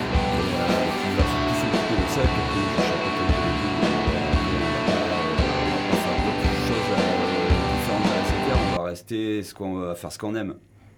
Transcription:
Already playing: G2 D3 G3 B3 D4 G4
0.12 G3 B3 D4 G4, kick
0.16 open hi-hat
0.39 B3 D4 G4, open hi-hat
0.43 G3
0.65 G3 B3 D4 G4, open hi-hat
0.69 snare
0.91 B3 D4 G4, open hi-hat
0.95 G3
1.19 D2 A2 D3 A3 F#4, kick, crash
1.47 open hi-hat
1.71 D2 A2 D3 A3 F#4, snare, open hi-hat
1.98 kick, open hi-hat
2.24 A2 D3 A3 F#4, kick, open hi-hat
2.49 A3 F#4, open hi-hat
2.53 D3
2.75 A2 D3 A3, snare, open hi-hat
2.79 F#4
3.01 D3 A3 F#4, open hi-hat
3.28 D2 A2 D3 A3, kick, open hi-hat
3.32 F#4
3.55 open hi-hat
3.81 D2 A2 D3 A3 F#4, snare, open hi-hat
4.07 kick, open hi-hat
4.31 A2 D3 A3, kick, open hi-hat
4.36 F#4
4.58 D3 A3 F#4, open hi-hat
4.85 A2 D3 A3 F#4, snare, open hi-hat
5.12 D3 A3 F#4, open hi-hat
5.38 G2 D3 G3 B3 D4 G4, kick, crash
5.65 open hi-hat
5.90 G2 D3 G3 B3 D4, snare, open hi-hat
5.94 G4
6.18 kick, open hi-hat
6.42 G3 B3 D4 G4, kick, open hi-hat
6.70 G3 B3 D4 G4, open hi-hat
6.95 G3 B3 D4 G4, snare, open hi-hat
7.24 G3 B3 D4 G4, open hi-hat
7.49 G2 D3 G3 B3 D4 G4, kick, open hi-hat
7.77 open hi-hat
8.02 G2 D3 G3 B3 D4 G4, snare, open hi-hat
8.29 kick, open hi-hat
8.54 G3 B3 D4 G4, kick, open hi-hat

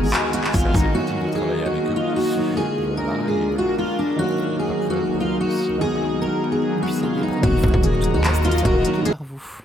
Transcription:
Already playing: D#3 G#3 B3 F#4 D#5 G#5
0.03 G#1 G#4
0.13 clap, closed hi-hat
0.33 F#4, closed hi-hat
0.44 clap
0.54 G#1 F4, kick, closed hi-hat
0.74 G#1 D#4, kick
0.92 D#3 F#3 A#3 D#4 F#4 D#5
0.96 A#3 F#4
1.35 G#4
1.66 F#4
1.96 F4
2.16 F#4
2.35 D#3 F#3 A#3 D#4
2.54 D3 G#3 D4 F4 G#4 A#4
2.58 A#3 F4
2.97 A#4
3.28 G#4
3.58 F#4
3.78 F4
3.99 D4
4.16 D#3 F#3 A#3 D#4 F#4
4.20 A#3 F#4
4.59 G#4
4.90 F#4
5.20 F4
5.40 F#4
5.78 D#3 F#3 G#3 B3 G#4
5.82 B3 F#4
6.22 A#4
6.52 G#4
6.83 F#4
7.03 F4
7.23 D#4
7.40 D#1 D#3 F#3 F#4 A#4 D#5 A#5, kick, closed hi-hat, impact
7.44 A#3 F#4
7.64 D#1, kick
7.74 D#1, kick
7.83 G#4, closed hi-hat
8.04 closed hi-hat
8.14 D#2 F#4
8.24 clap, closed hi-hat
8.45 F4, closed hi-hat
8.51 closed hi-hat
8.58 closed hi-hat
8.65 D#1 F#4, kick, closed hi-hat
8.84 D#3 F#3 A#3 D#4, closed hi-hat
9.02 D3 G#3 F4 G#4 D5 G#5, closed hi-hat
9.07 A#3 F4

